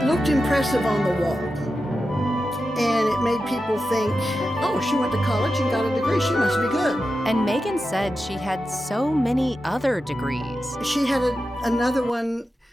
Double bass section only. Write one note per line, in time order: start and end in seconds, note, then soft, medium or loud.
0.10 0.37 D2 medium
1.09 1.36 D2 medium
2.09 2.36 G1 medium
3.09 3.36 G1 medium
4.08 4.34 G1 medium
5.06 5.32 G1 medium
6.03 6.29 G1 medium
7.00 7.26 C2 medium
8.00 8.28 D2 medium
9.03 9.31 D2 medium
10.06 10.34 B1 medium
11.06 11.32 B1 medium
12.03 12.10 C2 medium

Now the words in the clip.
looked impressive on the wall. And it made people think, oh, she went to college and got a degree. She must be good. And Megan said she had so many other degrees. She had a, another one